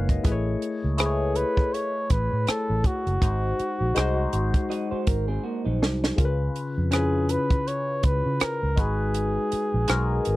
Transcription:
Already playing: F#1 G#3 A#3 D#4 F#4 B4 C#5 D#5 F5 F#5 G#5
0.09 A#4 D#5, kick, closed hi-hat
0.23 A1 A3 E4 G#4 B4, kick, closed hi-hat
0.32 C#5
0.62 closed hi-hat
0.84 C#2
0.97 A3 E4 G#4 B4, cross-stick, closed hi-hat
1.06 C#5
1.35 B4, closed hi-hat
1.57 kick
1.73 C#5, closed hi-hat
2.10 A1 B4, kick, closed hi-hat
2.33 A2
2.47 A4, muted fingered electric bass stroke, cross-stick, closed hi-hat
2.70 A1
2.84 F#4, kick, closed hi-hat
3.07 F#1, closed hi-hat
3.21 G#1 G#3 D#4 F#4 C5, kick, closed hi-hat
3.59 muted fingered electric bass stroke, closed hi-hat
3.81 A#1
3.94 C2 G#3 D#4 F#4 C5, cross-stick, closed hi-hat
4.33 G#1, closed hi-hat
4.54 kick, closed hi-hat
4.70 F#4 D#5, closed hi-hat
4.91 D#4 C5, muted fingered electric bass stroke
5.07 G#1 A#4, kick, closed hi-hat
5.28 C4 G#4
5.44 A#3 F#4
5.65 A#1 F#3 D#4
5.82 C2, snare
6.04 snare
6.16 C#2 C#3 C#4 F4 A#4, kick, closed hi-hat
6.25 B4
6.56 closed hi-hat
6.78 F2
6.91 C#3 C#4 E4 G#4 B4, cross-stick, closed hi-hat
6.98 F4
7.29 B4, closed hi-hat
7.50 kick, closed hi-hat
7.68 C#5, closed hi-hat
8.03 C#2 B4, kick, closed hi-hat
8.26 C#3
8.40 A#4, muted fingered electric bass stroke, cross-stick, closed hi-hat
8.63 C#2
8.76 G#1 G#3 D#4 F#4 B4, kick, closed hi-hat
8.81 G#4
9.14 closed hi-hat
9.52 muted fingered electric bass stroke, closed hi-hat
9.74 A#1
9.88 B1 G#3 D#4 F#4 A#4, cross-stick, closed hi-hat
10.25 G#1, closed hi-hat

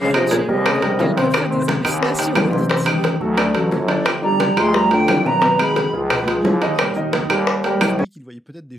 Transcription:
Already playing: A#1 C#3 C#4 C#5 F5
0.13 C3 F3 F4 G#4 D#5, high conga, high timbale, claves
0.30 A#2 C#5, high bongo, high conga, high timbale
0.48 D#2 C3 G3 G4 A#4 D#5, high bongo, high conga
0.65 C#3 C#4 C#5, high bongo, high conga, high timbale, claves
0.82 A#1 G3 G4 A#4, high bongo, high conga, high timbale
0.99 G#1, high bongo, low bongo, high conga, low timbale
1.16 C3 C4 C5, high bongo, high timbale
1.34 D#3 D#4 G4, high bongo, high conga, high timbale, claves
1.50 C3 C4 C5, high conga
1.68 high bongo, high conga, high timbale
1.85 D#2 D#3 D#4 G4, high bongo, high conga, high timbale, claves
2.02 high bongo, high conga
2.19 D#3 D#4 G4, high bongo, high conga, high timbale
2.35 A1, high bongo, low bongo, high conga, high timbale, low timbale, claves
2.51 C3 C4 C5, high bongo, high conga
2.69 C3 C4 C5, high bongo, high conga, high timbale
2.86 D#3 D#4 G4, high conga, high timbale, claves
3.04 high bongo, high conga, high timbale
3.20 D2 F#3 F#4 A4, high bongo, high conga
3.37 D3 D4 D5, high bongo, high conga, high timbale, claves
3.54 A1 F#3 F#4 A4, high bongo, high conga, high timbale
3.71 G1, high bongo, low bongo, high conga
3.88 D3 D4 D5, high bongo, high timbale
4.05 F3 F4 G4, high bongo, high conga, high timbale, claves
4.22 D3 G3 D4 D5 A#5, high conga
4.40 high bongo, high conga, high timbale
4.56 D2 F3 G#3 F4 G4 C6, high bongo, high conga, high timbale, claves
4.74 G3 A#5, high bongo, high conga
4.91 D3 F3 F4 G4 G5, high bongo, high conga, high timbale
5.08 G#1, high bongo, low bongo, high conga, high timbale, low timbale, claves
5.24 B2 F#3 B3 B4 A#5, high bongo, high conga
5.42 B2 B3 B4, high bongo, high conga, high timbale
5.59 D#3 G#3 D#4 F#4 B5, high conga, high timbale, claves
5.76 high bongo, high conga, high timbale
5.93 C#2 F3 F4 G#4, high bongo, high conga
6.10 B2 B3 B4, high bongo, high conga, high timbale, claves
6.27 F3 F4 G#4, high bongo, high conga, high timbale
6.44 D#2, high bongo, low bongo, high conga, low timbale
6.62 D#3 D#4 D#5, high bongo, high timbale
6.79 G3 G4 A#4, high bongo, high conga, high timbale, claves
6.96 D#3 D#4 D#5, high conga
7.13 high bongo, high conga, high timbale
7.30 D#2 G3 G4 A#4, high bongo, high conga, high timbale, claves
7.47 high bongo, high conga
7.64 G3 G4 A#4, high bongo, high conga, high timbale
7.81 A#1, high bongo, low bongo, high conga, high timbale, low timbale, claves
7.98 C#3 C#4 C#5, high bongo, high conga

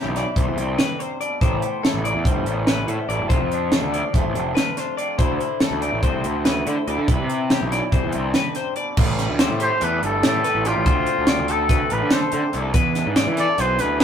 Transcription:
Already playing: C3 C4 E4 G4
0.04 B1
0.15 E3 D5, snare, closed hi-hat
0.36 C2 C5, kick, closed hi-hat
0.47 E2
0.57 C2 G2 C4, closed hi-hat
0.78 D3 B4, snare, closed hi-hat
0.99 C3 C5, closed hi-hat
1.21 B2 D5, closed hi-hat
1.41 A1 A2 G4 C5, kick, closed hi-hat
1.62 B3, closed hi-hat
1.83 E4 A4, snare, closed hi-hat
1.94 A1
2.04 E3 D5, closed hi-hat
2.15 E2
2.25 G1 G3 C5, kick, closed hi-hat
2.46 A1 E2 B3, closed hi-hat
2.67 E4 B4, snare, closed hi-hat
2.87 A2 B3 C5, closed hi-hat
3.09 A1 A2 E4 D5, closed hi-hat
3.19 F#1
3.29 F1 F2 F4 C5, kick, closed hi-hat
3.40 F2
3.51 D4, closed hi-hat
3.72 F4 A4, snare, closed hi-hat
3.82 D2
3.93 F3 D5, closed hi-hat
4.14 F1 A3 C5, kick, closed hi-hat
4.25 A1
4.34 F1 C3 D4, closed hi-hat
4.55 F4 B4, snare, closed hi-hat
4.77 D4 C5, snare, closed hi-hat
4.97 F2 F4 D5, closed hi-hat
5.18 D2 D3 E4 C5, kick, closed hi-hat
5.40 E4, closed hi-hat
5.60 E4 A4, snare, closed hi-hat
5.71 D2
5.82 A3 D5, closed hi-hat
5.92 A1
6.03 C2 C4 C5, kick, closed hi-hat
6.24 D2 A2 E4, closed hi-hat
6.45 E4 B4, snare, closed hi-hat
6.66 D3 E4 C5, closed hi-hat
6.88 D2 D3 E4 D5, closed hi-hat
6.99 D3
7.08 C2 C3 E4 B4, kick, closed hi-hat
7.20 C3
7.30 C4, closed hi-hat
7.50 E4 G4, snare, closed hi-hat
7.62 B1
7.71 E3 D5, snare, closed hi-hat
7.92 C2 C5, kick, closed hi-hat
8.04 E2
8.12 C2 G2 C4, closed hi-hat
8.34 D3 B4, snare, closed hi-hat
8.55 C3 C5, snare, closed hi-hat
8.76 B2 D5, closed hi-hat
8.97 A1 A2 G3 B4, kick, crash
9.19 B3, snare, closed hi-hat
9.30 D2
9.39 G4 C5, snare, closed hi-hat
9.50 A2
9.60 E3 G4 C5, closed hi-hat
9.81 E2 G3 A4 B4, closed hi-hat
10.02 G1 B3 A4, closed hi-hat
10.23 E2 A2 G4, snare, closed hi-hat
10.27 A4
10.44 G4 B4, snare, closed hi-hat
10.55 A1
10.65 A2 G3 F4 G4, snare, closed hi-hat
10.76 A1
10.86 D2 D3 C4 C5, kick, closed hi-hat
11.06 C4, closed hi-hat
11.19 D2
11.27 C4 D5, snare, closed hi-hat
11.39 D2
11.48 A3 A4, closed hi-hat
11.52 A4
11.69 D2 C4 B4, kick, snare, closed hi-hat
11.90 A1 F4 B4, closed hi-hat
12.02 D3
12.10 B2 A4 C5, snare, closed hi-hat
12.32 C3 D3 C5, closed hi-hat
12.53 C2 D3 A4, closed hi-hat
12.74 E2 G#3 B4, kick, closed hi-hat
12.95 D4, snare, closed hi-hat
13.06 G#2
13.16 F4 D5, snare, closed hi-hat
13.27 E3
13.36 E3 A4 D5, snare, closed hi-hat
13.58 B1 G#3 B4 C5, snare, closed hi-hat
13.79 D2 D4 B4, snare, closed hi-hat
14.00 B2 E3 G#4, snare, closed hi-hat

